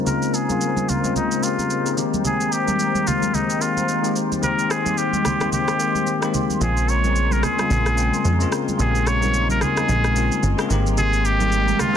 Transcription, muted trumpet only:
0.07 0.36 A#4 loud
0.35 0.91 G#4 loud
0.89 1.16 F4 medium
1.16 1.45 D#4 medium
1.44 1.98 F4 medium
2.25 2.54 G#4 loud
2.53 3.09 G4 loud
3.07 3.36 F4 loud
3.35 3.63 D#4 medium
3.62 4.16 F4 medium
4.44 4.72 A#4 loud
4.71 5.00 G#4 medium
4.98 5.52 G4 medium
5.53 6.30 G4 medium
6.62 6.91 G#4 medium
6.89 7.34 C#5 loud
7.32 7.45 A#4 medium
7.44 8.53 G#4 loud
8.80 9.09 G#4 medium
9.07 9.50 C#5 loud
9.50 9.63 A#4 medium
9.62 10.71 G#4 loud
10.98 11.27 G#4 loud
11.25 11.82 G4 loud
11.80 11.97 F4 loud

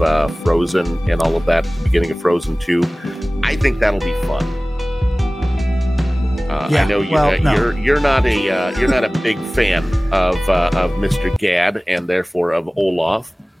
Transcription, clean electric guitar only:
4.01 4.78 B4 loud
4.79 5.19 B4 loud
5.19 5.60 G4 medium
5.57 6.33 E4 medium
6.78 7.92 G4 medium
7.96 8.36 A4 loud
8.37 8.76 B4 loud
8.77 9.15 G4 medium
9.16 9.72 G4 medium
10.35 11.09 B4 loud
11.14 11.36 B4 loud

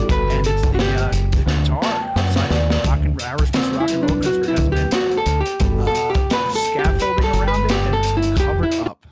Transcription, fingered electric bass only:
0.10 1.09 G1 loud
1.12 1.38 F#1 medium
1.46 1.73 D2 loud
2.16 2.42 F#2 medium
2.50 2.77 D#2 medium
2.85 3.11 D2 medium
4.09 4.20 C2 medium
4.58 4.84 D2 medium
5.26 5.41 D2 medium
5.61 5.87 G1 loud
6.85 6.96 F#1 medium
7.33 8.37 G1 medium
8.37 8.63 F1 loud

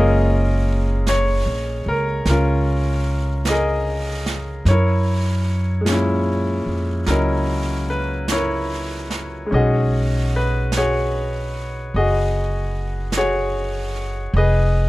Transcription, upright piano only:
0.00 4.64 G#3 medium
0.00 4.66 A#3 soft
0.00 2.29 C#4 soft
0.00 2.28 F4 soft
0.00 2.24 G#4 medium
0.00 1.87 A#4 medium
0.00 1.03 D#5 medium
1.09 1.89 C#5 medium
1.88 2.24 A#4 medium
2.29 4.64 C#4 soft
2.29 4.64 F4 soft
2.29 3.43 A#4 medium
3.49 4.64 G#4 medium
3.49 4.64 A#4 medium
3.49 4.63 D#5 medium
4.68 5.91 E4 soft
4.68 7.05 A#4 soft
4.68 6.64 C#5 medium
5.81 9.51 A#2 soft
5.81 9.45 G#3 soft
5.88 7.08 C#4 soft
5.88 7.08 E4 soft
7.06 9.52 F#3 soft
7.06 9.49 C#4 soft
7.06 8.31 E4 soft
7.06 7.85 A#4 medium
7.06 9.52 D#5 soft
7.90 8.31 B4 medium
8.32 9.49 E4 soft
8.32 9.49 A#4 soft
8.32 9.57 C#5 medium
9.46 14.31 G#3 soft
9.51 14.33 C#4 soft
9.51 14.34 D#4 soft
9.51 10.36 D#5 medium
9.55 10.76 F#4 soft
9.55 10.76 G#4 soft
10.36 10.76 B4 medium
10.77 11.96 F#4 soft
10.77 11.96 G#4 soft
10.77 11.99 C#5 medium
11.96 13.16 F#4 soft
11.96 13.16 G#4 soft
11.96 13.19 D#5 medium
13.17 14.31 F#4 soft
13.17 14.31 G#4 medium
13.17 14.39 C#5 medium
14.37 14.89 G#4 medium
14.37 14.89 B4 medium
14.37 14.89 D#5 medium

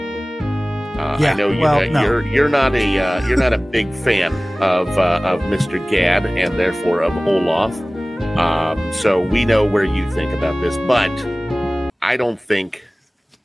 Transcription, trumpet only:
0.00 0.42 A#4 loud
0.40 1.27 G#4 medium
1.25 1.54 G4 medium
1.52 1.80 A#4 loud
1.82 2.05 A#4 medium
2.09 2.66 A#4 medium
2.64 3.48 G4 medium
4.02 4.18 A#4 medium
4.17 4.58 C5 medium
4.56 4.84 D#5 medium
4.85 5.28 D#5 loud
5.26 5.39 D5 medium
5.39 5.67 C5 loud
5.67 5.95 G#4 medium
5.94 6.49 A#4 medium
6.49 7.02 A#4 medium
7.07 7.88 G4 medium
7.93 8.19 A#4 medium
8.18 8.75 C5 medium
8.76 9.03 C5 medium
9.02 9.32 A#4 medium
9.30 10.14 G#4 medium
10.12 10.41 C5 medium
10.39 10.92 C#5 loud
10.93 11.24 C#5 loud
11.23 11.51 A#4 medium
11.50 11.90 G#4 loud

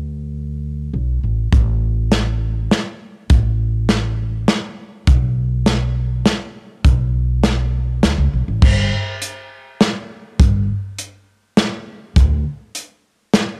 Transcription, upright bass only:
0.00 0.89 D2 medium
0.94 1.20 B1 medium
1.24 1.50 A1 medium
1.53 2.67 A1 medium
3.30 4.45 A1 medium
5.08 6.22 B1 medium
6.85 7.99 B1 medium
8.03 8.17 D2 medium
8.18 8.31 C#2 medium
8.33 8.46 B1 medium
8.48 8.61 A1 medium
8.62 8.89 G1 medium
10.40 10.66 G1 loud
12.16 12.43 D2 loud

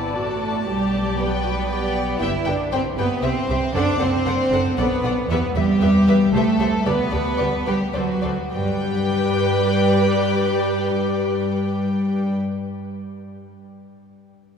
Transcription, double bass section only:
0.00 0.12 G1 medium
0.15 0.67 A1 medium
0.67 2.18 B1 medium
2.21 2.29 G1 medium
2.46 2.54 G1 medium
2.72 2.80 G1 medium
2.97 3.05 G1 medium
3.23 3.31 C2 medium
3.49 3.57 C2 medium
3.75 3.83 F#1 medium
4.00 4.08 F#1 medium
4.27 4.35 F#1 medium
4.52 4.60 F#1 medium
4.78 4.86 B1 medium
5.03 5.11 B1 medium
5.30 5.38 E2 loud
5.56 5.64 E2 medium
5.81 5.89 E2 medium
6.07 6.15 E2 medium
6.33 6.41 C2 medium
6.59 6.67 C2 medium
6.87 6.95 D2 medium
7.13 7.21 D2 medium
7.40 7.48 D2 medium
7.68 7.76 D2 medium
7.95 8.03 D2 medium
8.24 8.32 D2 medium
8.52 12.34 G2 loud

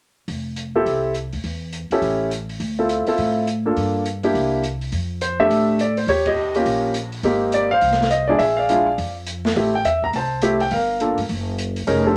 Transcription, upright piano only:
0.75 1.13 C4 medium
0.75 1.13 E4 soft
0.75 1.13 G4 medium
0.75 1.13 A4 medium
1.92 2.30 C#4 medium
1.92 2.30 E4 medium
1.92 2.30 G4 medium
1.92 2.30 A4 medium
2.79 3.06 C4 medium
2.79 3.06 E4 soft
2.79 3.06 F4 soft
2.79 3.06 A4 medium
3.07 3.45 C4 medium
3.07 3.45 E4 medium
3.07 3.46 F4 soft
3.07 3.46 A4 medium
3.66 4.03 A#3 soft
3.66 4.04 D4 soft
3.66 4.04 F4 soft
3.66 4.04 A4 medium
4.23 4.61 A#3 medium
4.23 4.62 D4 soft
4.23 4.62 E4 medium
4.23 4.62 G4 medium
5.22 5.40 C5 medium
5.39 5.77 A3 medium
5.39 5.77 C4 soft
5.39 5.78 D4 soft
5.39 5.78 G4 medium
5.39 5.94 A4 medium
5.39 5.81 E5 medium
5.81 5.99 D5 medium
5.98 6.09 C5 medium
6.09 6.26 G4 medium
6.09 6.25 C#5 medium
6.27 6.54 G4 medium
6.27 6.81 D#5 medium
6.55 6.93 A#3 medium
6.55 6.93 C#4 soft
6.55 6.94 F4 soft
6.55 6.94 G4 medium
7.24 7.67 A#3 medium
7.24 7.68 C4 medium
7.24 7.68 D#4 medium
7.24 7.68 G4 medium
7.54 7.70 D5 medium
7.71 8.26 C5 medium
7.71 8.13 F5 loud
8.11 8.28 D#5 medium
8.28 8.39 G#3 medium
8.28 8.39 D4 medium
8.28 8.39 E4 medium
8.28 8.40 G#4 medium
8.28 8.39 D5 medium
8.39 8.95 G#4 medium
8.39 8.56 E5 medium
8.56 9.13 D5 medium
8.56 9.11 F5 medium
8.69 8.85 G#3 medium
8.69 8.86 D4 soft
8.69 8.86 E4 soft
8.69 8.86 F4 medium
9.56 9.72 A3 soft
9.56 9.72 C4 soft
9.56 9.73 E4 soft
9.56 9.73 G4 medium
9.75 9.86 G5 medium
9.85 10.02 E5 medium
10.04 10.09 A#5 medium
10.16 10.70 C5 medium
10.16 10.59 A5 medium
10.42 10.59 A3 medium
10.42 10.59 C4 medium
10.42 10.59 E4 medium
10.42 10.59 G4 medium
10.61 10.73 G5 medium
10.72 11.27 A#4 medium
10.72 11.26 F5 medium
11.00 11.17 A#3 soft
11.00 11.17 D4 soft
11.00 11.17 F4 soft
11.00 11.17 A4 medium
11.87 12.04 C#4 medium
11.87 12.04 D#4 medium
11.87 12.04 G#4 medium
11.87 12.04 A#4 medium
12.06 12.17 C4 medium
12.06 12.17 D4 medium
12.06 12.17 G4 medium
12.06 12.17 A4 medium

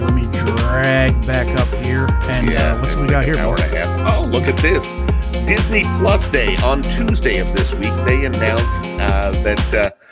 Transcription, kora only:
0.00 1.92 C3 loud
0.00 0.32 F3 medium
0.00 0.46 G#3 loud
0.00 1.78 C4 loud
0.00 0.20 D#4 medium
0.08 1.60 F4 medium
0.33 0.71 F3 loud
0.47 0.82 G#3 loud
0.72 1.32 F3 medium
0.83 1.07 G#3 loud
1.08 1.46 G#3 medium
1.33 1.71 F3 medium
1.47 1.82 G#3 loud
1.72 2.82 F3 medium
1.83 2.07 G#3 loud
2.09 2.57 G#3 medium
2.22 3.97 C4 medium
2.47 3.99 F4 medium
2.58 3.13 G#3 loud
2.83 2.96 F3 medium
2.97 3.13 F3 medium
3.22 3.32 F3 medium
3.33 3.63 F3 medium
3.58 5.92 C3 loud
3.72 4.32 F3 medium
3.97 5.77 C4 loud
4.08 5.60 F4 medium
4.33 4.71 F3 loud
4.47 4.82 G#3 loud
4.72 5.32 F3 medium
4.83 5.07 G#3 loud
5.08 5.46 G#3 medium
5.33 5.71 F3 loud
5.47 5.82 G#3 loud
5.72 6.82 F3 medium
5.83 6.07 G#3 loud
6.09 6.46 G#3 medium
6.22 7.97 C4 medium
6.47 8.46 G#3 loud
6.58 8.21 D#4 medium
6.83 7.01 F3 medium
6.97 7.57 C3 medium
7.22 7.32 F3 medium
7.33 7.63 F3 loud
7.58 9.86 C3 loud
7.72 8.32 F3 medium
7.97 9.77 C4 medium
8.08 9.59 F4 medium
8.33 8.71 F3 loud
8.47 8.82 G#3 loud
8.72 9.32 F3 medium
8.83 9.07 G#3 loud
9.08 9.46 G#3 medium
9.33 9.71 F3 loud
9.47 9.82 G#3 loud
9.72 9.86 F3 medium

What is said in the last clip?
Let me drag back up here. And Yeah, uh, what's we like got an here, Hour Bill? and a half. Oh, look at this. Disney Plus Day on Tuesday of this week. They announced uh, that uh,